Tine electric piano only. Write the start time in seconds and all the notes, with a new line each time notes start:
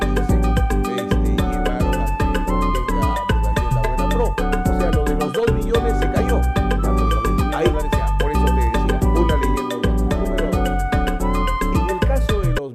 0.01 F#3 B3 D4 G4
0.29 F#3 B3 D4 G4
0.70 G3 B3 D4 G4
1.11 F#3 B3 D4 G4
1.38 F#3 C4 D4 A4
1.80 F#3 C4 D4 A4
2.20 F#3 C4 D4 A4
2.47 F#3 C4 D4 A4
2.89 F#3 C4 D4 A4
3.98 F#3 C4 D4 A4
4.38 F#3 C4 D4 A4
4.65 F#3 C4 D4 A4
5.07 F#3 C4 D4 A4
5.47 F#3 C4 D4 A4
5.75 B3 D4 F#4 G4
6.16 F#3 B3 D4 G4
6.56 F#3 B3 D4 G4
6.83 F#3 B3 D4 G4
7.25 F#3 B3 D4 G4
8.34 F#3 B3 D4 G4
8.74 F#3 B3 D4 G4
9.02 F#3 B3 D4 G4
9.43 B3 D4 F#4 G4
9.83 F#3 B3 D4 G4
10.11 F#3 C4 D4 A4
10.52 F#3 C4 D4 A4
10.92 F#3 C4 D4 A4
11.20 F#3 C4 D4 A4
11.61 F#3 C4 D4 A4